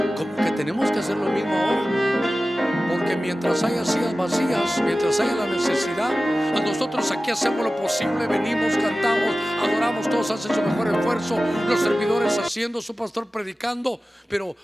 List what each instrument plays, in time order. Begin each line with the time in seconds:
Already playing: grand piano G#1 G#2, viola G#4
0.38 grand piano G#3 C4 D#4 G#4
0.81 grand piano G#3 C4 D#4 G#4
0.97 grand piano G#1 G#2
1.25 grand piano A#3 C4 G4 G#4
1.42 viola D#4
1.69 grand piano A#3 C4 G4 G#4
1.85 grand piano C2 C3, viola G4
2.13 grand piano C4 C#4 E4 A#4
2.22 viola F4
2.58 grand piano C4 C#4 E4 A#4, viola D#4
2.73 grand piano F1 F2
3.00 grand piano A#3 D#4 G4 G#4
3.44 grand piano A#3 D#4 G4 A#4
3.61 grand piano F1 F2
3.88 grand piano C#4 D#4 F4 A4
4.32 grand piano C#4 D#4 F4 A4
4.49 grand piano F1 F2, viola F4
4.77 grand piano C4 C#4 G#4 A#4
4.86 viola G#4
5.21 grand piano C4 C#4 G#4 A#4, viola F4
5.38 viola F4
5.64 grand piano C4 C#4 G#4 C#5, viola G4
5.83 viola F4
6.09 grand piano C4 C#4 G#4 C5, viola D#4
6.26 grand piano D#2 D#3
6.52 grand piano C#4 D#4 F4 G#4
6.97 grand piano C#4 D#4 F4 G4 A#5
7.14 grand piano G#5
7.41 grand piano C#4 D#4 F4 G4 G5
7.58 grand piano G#4 C#5 F5
7.85 grand piano C5 D#5 F5
8.01 grand piano G#1 G#2
8.29 grand piano C4 D#4 G4 G#4
8.46 viola D#4
8.73 grand piano C4 D#4 G4 G#4
8.91 viola G4
9.16 grand piano C4 D#4 G4 G#4
9.27 viola F4
9.61 grand piano C4 D#4 G4 G#4, viola D#4
9.77 grand piano C#2 C#3
10.04 grand piano C#4 D#4 F4 C5
10.49 grand piano C#4 D#4 F4 D#5
10.66 grand piano F1 F2
10.93 grand piano D#4 F4 A4 C5
11.37 grand piano D#4 F4 A4 D#5
11.53 grand piano A#1 A#2, viola F4
11.81 grand piano C#4 G#4 A#4 C5
11.89 viola G#4
12.24 grand piano C#4 G#4 A#4 D#5, viola F4
12.40 viola F4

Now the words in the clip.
Como que tenemos que hacer lo mismo ahora. Porque mientras haya sillas vacías, mientras haya la necesidad, a nosotros aquí hacemos lo posible, venimos, cantamos, adoramos, todos hacen su mejor esfuerzo, los servidores haciendo, su pastor predicando, pero